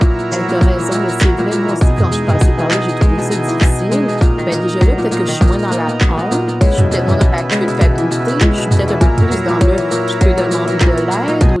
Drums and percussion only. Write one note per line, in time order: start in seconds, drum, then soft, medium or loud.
0.01 kick loud
0.01 cabasa soft
0.19 cabasa soft
0.32 cabasa medium
0.49 cabasa soft
0.61 kick loud
0.61 cabasa soft
0.79 cabasa soft
0.92 cabasa medium
1.09 cabasa soft
1.21 kick loud
1.21 clap medium
1.21 cabasa soft
1.39 cabasa soft
1.52 cabasa medium
1.69 cabasa soft
1.81 kick loud
1.81 cabasa soft
1.98 mid tom medium
1.98 cabasa soft
2.12 cabasa medium
2.28 mid tom soft
2.28 cabasa soft
2.41 kick loud
2.41 cabasa soft
2.59 cabasa soft
2.71 clap medium
2.71 cabasa medium
2.89 cabasa soft
3.01 kick loud
3.01 cabasa soft
3.19 cabasa soft
3.32 cabasa medium
3.49 cabasa soft
3.61 kick loud
3.61 clap medium
3.61 cabasa soft
3.79 cabasa soft
3.92 cabasa medium
4.09 cabasa soft
4.12 cabasa soft
4.18 kick loud
4.18 cabasa soft
4.22 cabasa soft
4.39 cabasa soft
4.52 cabasa medium
4.69 cabasa soft
4.81 kick loud
4.81 cabasa soft
4.99 cabasa soft
5.12 cabasa medium
5.29 cabasa soft
5.41 kick loud
5.41 cabasa soft
5.47 cabasa soft
5.52 cabasa soft
5.59 cabasa soft
5.62 cabasa soft
5.68 cabasa soft
5.72 cabasa medium
5.89 cabasa soft
6.01 kick loud
6.01 clap medium
6.01 cabasa soft
6.19 cabasa soft
6.32 cabasa medium
6.49 cabasa soft
6.61 kick loud
6.61 closed hi-hat medium
6.61 cabasa soft
6.65 cabasa soft
6.70 cabasa soft
6.72 cabasa soft
6.76 closed hi-hat soft
6.76 mid tom medium
6.76 cabasa soft
6.79 cabasa soft
6.92 cabasa medium
7.08 mid tom medium
7.08 cabasa soft
7.21 kick loud
7.21 closed hi-hat medium
7.21 cabasa soft
7.38 closed hi-hat soft
7.38 cabasa soft
7.51 clap medium
7.51 cabasa medium
7.68 closed hi-hat soft
7.68 cabasa soft
7.70 closed hi-hat soft
7.75 closed hi-hat soft
7.77 closed hi-hat soft
7.79 kick medium
7.79 closed hi-hat soft
7.81 closed hi-hat medium
7.81 cabasa soft
7.98 closed hi-hat soft
7.98 cabasa soft
8.12 cabasa medium
8.28 closed hi-hat soft
8.28 cabasa soft
8.41 kick medium
8.41 clap medium
8.41 closed hi-hat medium
8.41 cabasa soft
8.58 closed hi-hat soft
8.58 cabasa soft
8.71 mid tom medium
8.71 cabasa medium
8.88 closed hi-hat soft
8.88 cabasa soft
9.01 kick medium
9.01 closed hi-hat medium
9.01 cabasa soft
9.18 closed hi-hat soft
9.18 mid tom medium
9.18 cabasa soft
9.32 cabasa medium
9.48 cabasa soft
9.61 kick medium
9.61 closed hi-hat medium
9.61 cabasa soft
9.78 closed hi-hat soft
9.78 cabasa soft
9.91 cabasa medium
10.08 closed hi-hat soft
10.08 cabasa soft
10.21 kick loud
10.21 closed hi-hat medium
10.21 cabasa soft
10.38 closed hi-hat soft
10.38 cabasa soft
10.52 cabasa medium
10.68 closed hi-hat soft
10.68 cabasa soft
10.81 kick loud
10.81 clap medium
10.81 closed hi-hat medium
10.81 cabasa soft
10.98 closed hi-hat soft
10.98 cabasa soft
11.12 cabasa medium
11.28 closed hi-hat soft
11.28 cabasa soft
11.41 kick loud
11.41 closed hi-hat medium
11.41 cabasa soft